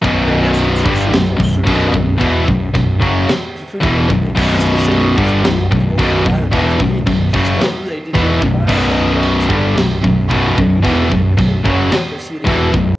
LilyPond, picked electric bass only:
\new Staff \with { instrumentName = "Picked electric bass" } { \clef bass \time 4/4 \key b \minor \tempo 4 = 111 b,,,4. g,,8 b,,,8 b,,,8 b,,,8 b,,,8 | e,,8 b,,,8 b,,,8 fis,,8 r4 e,,8 b,,,8 | b,,,4. g,,8 b,,,8 b,,,8 b,,,8 b,,,8 | e,,8 b,,,8 b,,,8 fis,,8 r4 e,,8 b,,,8 |
b,,,4. g,,8 b,,,8 b,,,8 b,,,8 b,,,8 | e,,8 b,,,8 b,,,8 fis,,8 r4 e,,8 b,,,8 | }